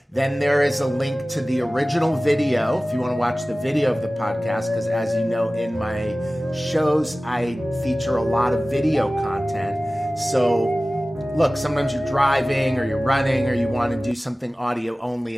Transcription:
0.13 harp G#2, flute C5
0.38 harp D#3
0.65 harp G#3
0.89 harp C4
1.14 harp F4
1.39 harp C4
1.61 harp G#3, flute F5
1.88 harp D#3
2.10 harp G#2, flute D#5
2.35 harp G#3
2.57 harp D#3
2.81 harp C4
3.03 harp F4
3.25 harp C4
3.47 harp G#3
3.70 harp D#3
3.92 harp A#2, flute C#5
4.14 harp A#3
4.37 harp F3
4.61 harp C4
4.83 harp F4
5.04 harp C4
5.27 harp F3
5.50 harp A#3
5.72 harp F2, flute C5
5.96 harp C3
6.19 harp F3
6.42 harp D#4
6.64 harp F4
6.88 harp D#4
7.12 harp F3
7.34 harp C3
7.57 harp D#2, flute C#5
7.81 harp A#2
8.05 harp G3
8.27 harp D#4
8.50 harp F4
8.73 harp D#4
8.94 harp G3, flute G5
9.18 harp A#2
9.38 harp G#2, flute F5
9.60 harp D#3
9.82 harp G#3
10.04 harp D#4
10.26 harp G4
10.49 harp D#4
10.71 harp G#3
10.93 harp D#3
11.15 harp C#2, flute D#5
11.36 harp G#2
11.59 harp G#3
11.81 harp C#4
12.03 harp F4
12.25 harp C#4
12.47 harp G#3
12.67 harp G#2
12.88 harp C#2, flute C#5
13.10 harp G#3
13.32 harp G#2
13.54 harp C#4
13.75 harp F4
13.97 harp C#4

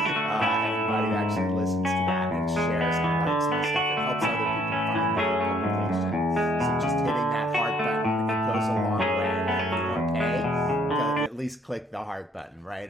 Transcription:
Already playing: clean electric guitar D3 D4
0.05 clean electric guitar F#4
0.16 clean electric guitar A3
0.40 clean electric guitar A2 A3 C#4 E4, muted clean electric guitar stroke
0.65 clean electric guitar A3
0.88 clean electric guitar A2
1.11 clean electric guitar G#2
1.37 clean electric guitar F#2
1.85 clean electric guitar C#4
2.08 clean electric guitar F#3
2.31 clean electric guitar E2
2.56 clean electric guitar G#3
2.81 clean electric guitar B3
3.04 clean electric guitar E3
3.27 clean electric guitar D3
3.52 clean electric guitar B3
3.64 clean electric guitar D4
3.76 clean electric guitar F#4
3.97 clean electric guitar A3
4.22 clean electric guitar A2 E3 A3 C#4 E4
4.46 clean electric guitar A3
4.72 clean electric guitar C#4
4.95 clean electric guitar E3
5.16 clean electric guitar F#2 F#3 A3 C#4 G#4
5.41 clean electric guitar A3
5.64 clean electric guitar G#2
5.89 clean electric guitar F#2
6.13 clean electric guitar E2
6.36 clean electric guitar G#3
6.60 clean electric guitar B2
6.83 clean electric guitar C#3
7.08 clean electric guitar D3
7.54 clean electric guitar F#4
7.79 clean electric guitar A3
8.05 clean electric guitar A2
8.29 clean electric guitar A3
8.54 clean electric guitar A2
8.76 clean electric guitar G#2
8.99 clean electric guitar F#2 F#3 A3 C#4 G#4
9.24 clean electric guitar A3
9.48 clean electric guitar B3
9.59 clean electric guitar C#4
9.72 clean electric guitar F#3
9.96 clean electric guitar E2
10.20 clean electric guitar G#3
10.44 clean electric guitar B2
10.69 clean electric guitar C#3
10.91 clean electric guitar D3
11.16 clean electric guitar D4

